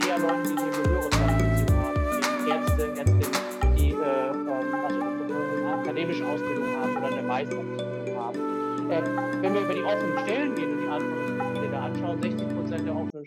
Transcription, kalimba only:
0, 0, Header, 1, 2, 480
1, 0, Start_track
1, 0, Tempo, 555556
1, 1451, Time_signature, 4, 2, 24, 8
1, 11320, End_track
2, 0, Start_track
2, 0, Title_t, "Kalimba"
2, 0, Program_c, 0, 108
2, 147, Note_on_c, 0, 62, 80
2, 375, Note_off_c, 0, 62, 0
2, 385, Note_on_c, 0, 62, 95
2, 483, Note_off_c, 0, 62, 0
2, 729, Note_on_c, 0, 69, 76
2, 960, Note_off_c, 0, 69, 0
2, 968, Note_on_c, 0, 62, 85
2, 1199, Note_off_c, 0, 62, 0
2, 1206, Note_on_c, 0, 66, 106
2, 1288, Note_off_c, 0, 66, 0
2, 1450, Note_on_c, 0, 62, 83
2, 1583, Note_off_c, 0, 62, 0
2, 1830, Note_on_c, 0, 59, 76
2, 2056, Note_off_c, 0, 59, 0
2, 2069, Note_on_c, 0, 59, 76
2, 2296, Note_off_c, 0, 59, 0
2, 2309, Note_on_c, 0, 74, 74
2, 2640, Note_off_c, 0, 74, 0
2, 2653, Note_on_c, 0, 66, 101
2, 2882, Note_off_c, 0, 66, 0
2, 2892, Note_on_c, 0, 74, 95
2, 3121, Note_off_c, 0, 74, 0
2, 3134, Note_on_c, 0, 67, 75
2, 3265, Note_off_c, 0, 67, 0
2, 3375, Note_on_c, 0, 62, 72
2, 3738, Note_off_c, 0, 62, 0
2, 3748, Note_on_c, 0, 62, 66
2, 3806, Note_off_c, 0, 62, 0
2, 3989, Note_on_c, 0, 62, 65
2, 4216, Note_off_c, 0, 62, 0
2, 4232, Note_on_c, 0, 62, 84
2, 4326, Note_off_c, 0, 62, 0
2, 4571, Note_on_c, 0, 69, 67
2, 4801, Note_off_c, 0, 69, 0
2, 4814, Note_on_c, 0, 62, 71
2, 5042, Note_off_c, 0, 62, 0
2, 5054, Note_on_c, 0, 66, 83
2, 5132, Note_off_c, 0, 66, 0
2, 5292, Note_on_c, 0, 62, 67
2, 5424, Note_off_c, 0, 62, 0
2, 5671, Note_on_c, 0, 59, 60
2, 5897, Note_off_c, 0, 59, 0
2, 5908, Note_on_c, 0, 59, 66
2, 6135, Note_off_c, 0, 59, 0
2, 6150, Note_on_c, 0, 74, 61
2, 6481, Note_off_c, 0, 74, 0
2, 6492, Note_on_c, 0, 66, 92
2, 6721, Note_off_c, 0, 66, 0
2, 6730, Note_on_c, 0, 74, 85
2, 6960, Note_off_c, 0, 74, 0
2, 6972, Note_on_c, 0, 67, 65
2, 7104, Note_off_c, 0, 67, 0
2, 7209, Note_on_c, 0, 62, 71
2, 7575, Note_off_c, 0, 62, 0
2, 7586, Note_on_c, 0, 62, 69
2, 7645, Note_off_c, 0, 62, 0
2, 7827, Note_on_c, 0, 62, 66
2, 8051, Note_off_c, 0, 62, 0
2, 8061, Note_on_c, 0, 62, 84
2, 8161, Note_off_c, 0, 62, 0
2, 8403, Note_on_c, 0, 69, 70
2, 8637, Note_off_c, 0, 69, 0
2, 8646, Note_on_c, 0, 62, 66
2, 8878, Note_off_c, 0, 62, 0
2, 8887, Note_on_c, 0, 66, 85
2, 8968, Note_off_c, 0, 66, 0
2, 9129, Note_on_c, 0, 62, 75
2, 9263, Note_off_c, 0, 62, 0
2, 9507, Note_on_c, 0, 59, 64
2, 9735, Note_off_c, 0, 59, 0
2, 9745, Note_on_c, 0, 59, 64
2, 9974, Note_off_c, 0, 59, 0
2, 9983, Note_on_c, 0, 74, 60
2, 10317, Note_off_c, 0, 74, 0
2, 10323, Note_on_c, 0, 62, 68
2, 10452, Note_off_c, 0, 62, 0
2, 10566, Note_on_c, 0, 57, 91
2, 10694, Note_off_c, 0, 57, 0
2, 10702, Note_on_c, 0, 74, 66
2, 10801, Note_off_c, 0, 74, 0
2, 10802, Note_on_c, 0, 62, 65
2, 10939, Note_off_c, 0, 62, 0
2, 11046, Note_on_c, 0, 62, 71
2, 11320, Note_off_c, 0, 62, 0
2, 11320, End_track
0, 0, End_of_file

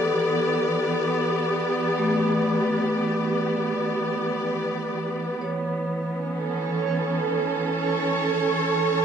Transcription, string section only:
0, 0, Header, 1, 2, 480
1, 0, Start_track
1, 0, Tempo, 500000
1, 8679, End_track
2, 0, Start_track
2, 0, Title_t, "String section"
2, 0, Program_c, 0, 48
2, 0, Note_on_c, 0, 52, 53
2, 0, Note_on_c, 0, 59, 70
2, 0, Note_on_c, 0, 67, 71
2, 0, Note_on_c, 0, 74, 72
2, 5197, Note_off_c, 0, 67, 0
2, 5199, Note_off_c, 0, 52, 0
2, 5201, Note_off_c, 0, 74, 0
2, 5228, Note_on_c, 0, 52, 62
2, 5880, Note_on_c, 0, 61, 68
2, 6135, Note_on_c, 0, 69, 75
2, 7497, Note_on_c, 0, 73, 85
2, 7747, Note_off_c, 0, 59, 0
2, 8679, Note_off_c, 0, 52, 0
2, 8679, Note_off_c, 0, 61, 0
2, 8679, Note_off_c, 0, 69, 0
2, 8679, Note_off_c, 0, 73, 0
2, 8679, End_track
0, 0, End_of_file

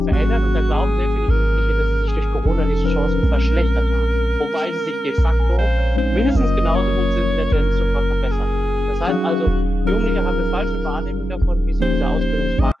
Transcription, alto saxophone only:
0, 0, Header, 1, 2, 480
1, 0, Start_track
1, 0, Tempo, 779221
1, 70, Time_signature, 4, 2, 24, 8
1, 7834, End_track
2, 0, Start_track
2, 0, Title_t, "Alto saxophone"
2, 0, Program_c, 0, 65
2, 80, Note_on_c, 0, 66, 100
2, 450, Note_on_c, 0, 68, 105
2, 459, Note_off_c, 0, 66, 0
2, 799, Note_on_c, 0, 70, 114
2, 808, Note_off_c, 0, 68, 0
2, 1278, Note_on_c, 0, 68, 95
2, 1287, Note_off_c, 0, 70, 0
2, 1481, Note_off_c, 0, 68, 0
2, 1481, Note_on_c, 0, 68, 77
2, 1515, Note_on_c, 0, 69, 96
2, 1525, Note_off_c, 0, 68, 0
2, 1756, Note_on_c, 0, 70, 108
2, 1765, Note_off_c, 0, 69, 0
2, 3433, Note_off_c, 0, 70, 0
2, 3442, Note_on_c, 0, 72, 102
2, 3659, Note_off_c, 0, 72, 0
2, 3680, Note_on_c, 0, 72, 105
2, 3881, Note_on_c, 0, 77, 83
2, 3890, Note_off_c, 0, 72, 0
2, 3921, Note_on_c, 0, 75, 120
2, 3930, Note_off_c, 0, 77, 0
2, 4159, Note_on_c, 0, 73, 115
2, 4169, Note_off_c, 0, 75, 0
2, 4638, Note_on_c, 0, 70, 105
2, 4647, Note_off_c, 0, 73, 0
2, 5119, Note_on_c, 0, 68, 104
2, 5128, Note_off_c, 0, 70, 0
2, 5598, Note_on_c, 0, 66, 94
2, 5607, Note_off_c, 0, 68, 0
2, 5913, Note_off_c, 0, 66, 0
2, 6078, Note_on_c, 0, 70, 100
2, 7009, Note_off_c, 0, 70, 0
2, 7281, Note_on_c, 0, 72, 107
2, 7499, Note_off_c, 0, 72, 0
2, 7520, Note_on_c, 0, 72, 108
2, 7759, Note_on_c, 0, 75, 122
2, 7768, Note_off_c, 0, 72, 0
2, 7834, Note_off_c, 0, 75, 0
2, 7834, End_track
0, 0, End_of_file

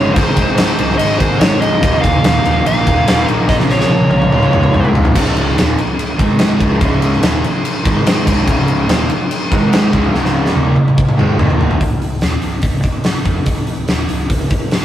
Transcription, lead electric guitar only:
0, 0, Header, 1, 2, 480
1, 0, Start_track
1, 0, Tempo, 416089
1, 183, Time_signature, 4, 2, 24, 8
1, 17127, End_track
2, 0, Start_track
2, 0, Title_t, "Lead electric guitar"
2, 0, Program_c, 0, 29
2, 0, Note_on_c, 0, 73, 86
2, 152, Note_off_c, 0, 73, 0
2, 156, Note_on_c, 0, 72, 98
2, 630, Note_off_c, 0, 72, 0
2, 644, Note_on_c, 0, 72, 98
2, 1121, Note_off_c, 0, 72, 0
2, 1126, Note_on_c, 0, 75, 119
2, 1364, Note_off_c, 0, 75, 0
2, 1368, Note_on_c, 0, 72, 85
2, 1606, Note_off_c, 0, 72, 0
2, 1611, Note_on_c, 0, 73, 71
2, 1849, Note_off_c, 0, 73, 0
2, 1854, Note_on_c, 0, 75, 99
2, 2323, Note_on_c, 0, 77, 115
2, 2351, Note_off_c, 0, 75, 0
2, 3064, Note_off_c, 0, 77, 0
2, 3078, Note_on_c, 0, 77, 113
2, 3741, Note_off_c, 0, 77, 0
2, 4027, Note_on_c, 0, 75, 104
2, 4091, Note_off_c, 0, 75, 0
2, 4284, Note_on_c, 0, 73, 101
2, 4722, Note_off_c, 0, 73, 0
2, 4736, Note_on_c, 0, 73, 84
2, 5649, Note_off_c, 0, 73, 0
2, 17127, End_track
0, 0, End_of_file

